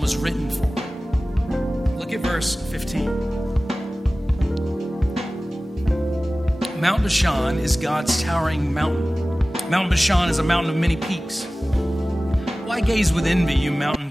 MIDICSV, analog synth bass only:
0, 0, Header, 1, 2, 480
1, 0, Start_track
1, 0, Key_signature, -1, "minor"
1, 0, Tempo, 731707
1, 18, Time_signature, 4, 2, 24, 8
1, 9156, End_track
2, 0, Start_track
2, 0, Title_t, "Analog synth bass"
2, 0, Program_c, 0, 38
2, 21, Note_on_c, 0, 31, 91
2, 428, Note_off_c, 0, 31, 0
2, 746, Note_on_c, 0, 29, 86
2, 946, Note_off_c, 0, 29, 0
2, 987, Note_on_c, 0, 29, 91
2, 1187, Note_off_c, 0, 29, 0
2, 1464, Note_on_c, 0, 33, 95
2, 1665, Note_off_c, 0, 33, 0
2, 1705, Note_on_c, 0, 27, 82
2, 1906, Note_off_c, 0, 27, 0
2, 1945, Note_on_c, 0, 28, 101
2, 2350, Note_off_c, 0, 28, 0
2, 2662, Note_on_c, 0, 28, 92
2, 2864, Note_off_c, 0, 28, 0
2, 2898, Note_on_c, 0, 39, 91
2, 3102, Note_off_c, 0, 39, 0
2, 3784, Note_on_c, 0, 37, 84
2, 3851, Note_off_c, 0, 37, 0
2, 3858, Note_on_c, 0, 38, 108
2, 4266, Note_off_c, 0, 38, 0
2, 4582, Note_on_c, 0, 33, 91
2, 4784, Note_off_c, 0, 33, 0
2, 4822, Note_on_c, 0, 35, 99
2, 5024, Note_off_c, 0, 35, 0
2, 5299, Note_on_c, 0, 39, 91
2, 5502, Note_off_c, 0, 39, 0
2, 5541, Note_on_c, 0, 39, 98
2, 5743, Note_off_c, 0, 39, 0
2, 5778, Note_on_c, 0, 40, 103
2, 6185, Note_off_c, 0, 40, 0
2, 6504, Note_on_c, 0, 38, 92
2, 6705, Note_off_c, 0, 38, 0
2, 6738, Note_on_c, 0, 33, 106
2, 6942, Note_off_c, 0, 33, 0
2, 7621, Note_on_c, 0, 37, 84
2, 7689, Note_off_c, 0, 37, 0
2, 7700, Note_on_c, 0, 38, 102
2, 8107, Note_off_c, 0, 38, 0
2, 8422, Note_on_c, 0, 33, 82
2, 8624, Note_off_c, 0, 33, 0
2, 8668, Note_on_c, 0, 33, 92
2, 8867, Note_off_c, 0, 33, 0
2, 9156, End_track
0, 0, End_of_file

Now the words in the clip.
was written for. Look at verse 15. Mount Bashan is God's towering mountain. Mount Bashan is a mountain of many peaks. Why gaze with envy, you mountain